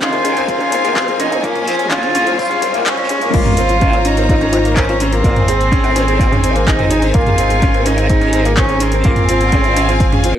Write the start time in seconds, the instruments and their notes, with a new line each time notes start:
Already playing: string section D#4 G#4 A#4 G#5, riser
0.00 upright piano C#4, cello F4, kick, clap, closed hi-hat
0.12 upright piano C4, synth arpeggio sound A#4, closed hi-hat
0.24 upright piano C#4, synth arpeggio sound G#4, closed hi-hat
0.37 upright piano C4, closed hi-hat
0.47 upright piano C4, cello F4, synth arpeggio sound G#4, kick, closed hi-hat
0.60 upright piano C#4, closed hi-hat
0.72 upright piano C4, synth arpeggio sound A#4, closed hi-hat
0.84 upright piano A#3, synth arpeggio sound G#4, closed hi-hat
0.96 upright piano C4, kick, clap, closed hi-hat
1.08 upright piano C4, synth arpeggio sound G#4, closed hi-hat
1.19 upright piano C#4, cello D#4, closed hi-hat
1.32 upright piano C4, synth arpeggio sound A#4, closed hi-hat
1.43 analog synth bass G#1, upright piano A#3, cello C#4, string section F4 C#5, synth arpeggio sound F4, kick, closed hi-hat
1.56 closed hi-hat, mid tom
1.68 upright piano C4, synth arpeggio sound F4, closed hi-hat
1.79 closed hi-hat
1.91 upright piano C#4, cello F4, synth arpeggio sound G#4, kick, clap, closed hi-hat
2.03 upright piano C4, synth arpeggio sound F4, closed hi-hat
2.15 upright piano C#4, closed hi-hat
2.26 upright piano C4, synth arpeggio sound F4, closed hi-hat
2.38 upright piano C4, cello F4, kick, closed hi-hat
2.49 upright piano C#4, synth arpeggio sound G#4, closed hi-hat, mid tom
2.62 upright piano C4, synth arpeggio sound F4, closed hi-hat
2.74 upright piano A#3, closed hi-hat
2.86 upright piano C4, cello C#4, synth arpeggio sound F4, kick, clap, closed hi-hat
2.97 upright piano C4, closed hi-hat, mid tom
3.09 upright piano C#4, synth arpeggio sound G#4, closed hi-hat
3.21 upright piano A#3, synth arpeggio sound C#5, closed hi-hat
3.33 analog synth bass G#1, upright piano A#3, string section F4 C5 C#5 A#5, synth arpeggio sound F4, cello F4, kick, closed hi-hat, crash
3.46 closed hi-hat, mid tom
3.57 upright piano C4, synth arpeggio sound A#4, closed hi-hat
3.69 synth arpeggio sound F4, closed hi-hat
3.81 upright piano C#4, kick, closed hi-hat
3.93 upright piano C4, synth arpeggio sound F4, closed hi-hat
4.05 upright piano C#4, cello D#4, closed hi-hat
4.17 upright piano C4, synth arpeggio sound A#4, closed hi-hat
4.29 upright piano C4, synth arpeggio sound F4, kick, closed hi-hat
4.41 upright piano C#4, closed hi-hat
4.53 upright piano C4, synth arpeggio sound F4, closed hi-hat
4.65 upright piano A#3, closed hi-hat
4.77 upright piano C4, cello C#4, synth arpeggio sound A#4, kick, clap, closed hi-hat
4.89 upright piano C4, synth arpeggio sound F4, closed hi-hat
5.00 cello C4, upright piano C#4, closed hi-hat
5.12 upright piano A#3, synth arpeggio sound F4, closed hi-hat
5.24 analog synth bass G#1, upright piano A#3, string section D#4 G#4 G#5, kick, closed hi-hat
5.36 synth arpeggio sound C5, closed hi-hat, mid tom
5.48 upright piano C4, synth arpeggio sound G#4, closed hi-hat
5.61 closed hi-hat
5.72 upright piano C#4, synth arpeggio sound G#4, kick, closed hi-hat
5.84 upright piano C4, closed hi-hat
5.96 upright piano C#4, synth arpeggio sound C5, closed hi-hat
6.08 upright piano C4, synth arpeggio sound G#4, closed hi-hat
6.19 upright piano C4, kick, closed hi-hat
6.32 upright piano C#4, synth arpeggio sound G#4, closed hi-hat, mid tom
6.43 upright piano C4, closed hi-hat
6.55 upright piano A#3, synth arpeggio sound C5, closed hi-hat
6.66 upright piano C4, cello D#4, synth arpeggio sound G#4, kick, clap, closed hi-hat
6.79 upright piano C4, closed hi-hat, mid tom
6.90 upright piano D#4, synth arpeggio sound G#4, closed hi-hat
7.02 upright piano C4, closed hi-hat
7.14 analog synth bass G#1, upright piano A#3, cello F4, string section G#4 A#4, synth arpeggio sound A#4, kick, closed hi-hat
7.26 synth arpeggio sound G#4, closed hi-hat, mid tom
7.38 upright piano C4, closed hi-hat
7.50 synth arpeggio sound G#4, closed hi-hat
7.62 upright piano C#4, kick, closed hi-hat
7.74 upright piano C4, synth arpeggio sound A#4, closed hi-hat
7.86 upright piano C#4, cello D#4, synth arpeggio sound G#4, closed hi-hat
7.98 upright piano C4, closed hi-hat
8.10 upright piano C4, synth arpeggio sound G#4, kick, closed hi-hat
8.21 upright piano C#4, closed hi-hat
8.33 upright piano C4, synth arpeggio sound A#4, closed hi-hat
8.45 upright piano A#3, synth arpeggio sound G#4, closed hi-hat
8.57 upright piano C4, cello C#4, kick, clap, closed hi-hat
8.69 upright piano C4, synth arpeggio sound G#4, closed hi-hat
8.80 cello C4, upright piano C#4, closed hi-hat
8.92 upright piano C4, synth arpeggio sound A#4, closed hi-hat
9.04 analog synth bass G#1, upright piano A#3, string section F4 G#4 F5 G#5, synth arpeggio sound F4, kick, closed hi-hat
9.16 closed hi-hat, mid tom
9.29 upright piano C4, synth arpeggio sound F4, closed hi-hat
9.41 closed hi-hat
9.52 upright piano C#4, synth arpeggio sound G#4, kick, closed hi-hat
9.64 upright piano C4, synth arpeggio sound F4, closed hi-hat
9.76 upright piano C#4, closed hi-hat
9.88 upright piano C4, synth arpeggio sound F4, closed hi-hat
10.00 upright piano C4, kick, closed hi-hat
10.12 upright piano C#4, synth arpeggio sound G#4, closed hi-hat, mid tom
10.24 upright piano C4, synth arpeggio sound F4, closed hi-hat